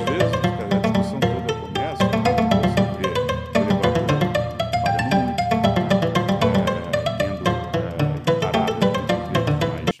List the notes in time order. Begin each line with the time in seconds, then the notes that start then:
0.07 C5
0.20 E3 D5
0.33 C5
0.44 F3
0.71 G3
0.84 A3
0.95 G3
1.22 F3 A#4
1.49 A4
1.76 G4
2.00 G3 C5
2.13 A3
2.25 B3 F5
2.38 A3
2.52 G3 E5
2.64 F3
2.77 G3 D5
3.04 C5
3.16 B4
3.29 C5
3.55 A3 D5
3.70 G3
3.84 F3 B4
3.96 E3
4.09 D3 C5
4.21 F3
4.35 D5
4.60 E5
4.73 F5
4.86 G5
4.99 A5
5.12 G3 G5
5.38 F5
5.51 A3
5.64 G3 E5
5.77 F3
5.91 G3 D5
6.02 E3
6.15 F3 C5
6.29 G3
6.42 A3 B4
6.55 G3
6.67 C5
6.94 D5
7.06 E5
7.20 D5
7.46 F3 C5
7.74 E3
8.00 D3
8.27 E3 B4
8.42 A4
8.54 A3 G4
8.68 A4
8.82 G3 B4
8.95 C5
9.09 F3 D5
9.35 E3 C5
9.47 D3
9.62 E3 B4
9.87 F3 A4